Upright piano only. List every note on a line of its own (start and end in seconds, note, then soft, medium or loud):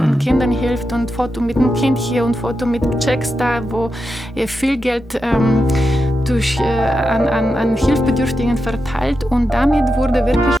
0.30 1.52 A#2 soft
0.30 1.54 A#3 soft
0.30 1.55 D4 soft
0.30 1.55 F4 soft
0.30 1.56 A#4 soft
1.56 2.78 A#2 soft
1.56 2.80 A#3 soft
1.56 2.82 D4 soft
1.56 2.81 F4 soft
1.56 1.63 G4 soft
1.63 2.85 G#4 medium
2.81 4.03 A#2 soft
2.81 5.29 A#3 soft
2.81 5.29 D#4 soft
2.81 2.89 F4 soft
2.81 5.30 A#4 soft
2.89 5.31 G4 soft
5.31 6.54 C3 soft
5.31 7.79 C4 soft
5.31 5.39 D4 soft
5.31 6.55 G4 soft
5.31 6.56 A#4 medium
5.39 7.82 E4 soft
6.57 6.77 G5 soft
6.57 6.77 A#5 soft
6.78 6.98 E5 soft
6.78 6.99 G5 soft
6.99 7.20 C5 soft
6.99 7.19 E5 soft
7.20 7.40 A#4 soft
7.20 7.40 D5 medium
7.41 7.62 A4 soft
7.41 7.61 C5 soft
7.63 8.03 G4 soft
7.63 8.02 A#4 soft
7.81 10.29 C4 soft
7.81 10.29 F4 soft
7.81 10.30 A4 soft
7.81 10.30 C5 medium
9.50 9.70 D5 soft
9.50 9.70 F5 soft
9.71 10.11 D#5 soft
9.71 10.11 G5 soft
10.13 10.53 D5 soft
10.13 10.53 F5 soft
10.33 10.57 A#2 soft
10.33 10.57 A#3 soft
10.33 10.57 D4 soft
10.33 10.57 F4 soft
10.33 10.57 A#4 medium